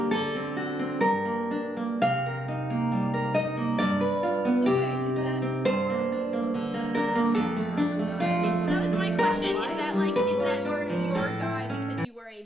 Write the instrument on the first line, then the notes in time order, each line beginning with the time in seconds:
nylon-string guitar
Already playing: D3 A#3 G4
0.11 D3 A4
0.35 C4
0.57 F#4
0.79 C4
1.01 G2 A#4
1.25 A#3
1.51 D4
1.77 A#3
2.02 C3 F5
2.26 A#4
2.48 D#4
2.70 A#3
2.92 G3
3.14 A#4
3.34 D#4 D#5
3.57 A#3
3.78 G2 D5
4.01 B4
4.23 F4
4.45 B3
4.66 C3 G4
4.90 C4
5.16 D#4
5.42 C4
5.65 G2 C5
5.90 A#3
6.12 D4
6.33 A#3
6.54 D3
6.74 A#3
6.95 D4 A#4
7.15 A#3
7.35 F2 A4
7.57 A3
7.77 D4
7.99 A3
8.20 F3 F4
8.43 A3
8.68 D4
8.93 A3
9.19 G2 A#4
9.44 G4
9.69 E4
9.93 G3
10.16 G#2 B4
10.40 F4
10.65 D4
10.90 F3
11.15 A2 A4
11.42 E4
11.70 C#4
11.98 E3